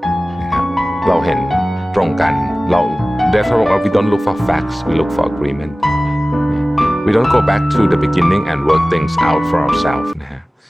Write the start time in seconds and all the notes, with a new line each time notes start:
0.03 F2 G#5
0.52 B3 C#4 C#6
0.77 B5
1.02 G#3 B3 C#4 A5
1.28 G#5
1.51 F#2 F#5
2.00 A3 C#4
2.22 A5
2.49 A3 C#4
2.72 G#5
2.99 B1
3.19 F#5
3.43 B3 D4 E5
3.66 D5
3.92 G#3 B3 D4
4.39 B1
4.85 G#3 B3 D4
5.83 D2 B5
6.32 B3 D4
6.78 F#3 B3 D4 D6
7.24 D2 E6
7.74 F#3 B3 D4
8.21 D6
8.69 E2 C#6
9.18 B3 D4 B5
9.69 G#3 B3 D4 D6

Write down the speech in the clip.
นะครับเราเห็นตรงกันเรา เดฟบอกว่า we don't look for facts we look for agreement นะ we don't go back to the beginning and work things out for ourselves นะฮะ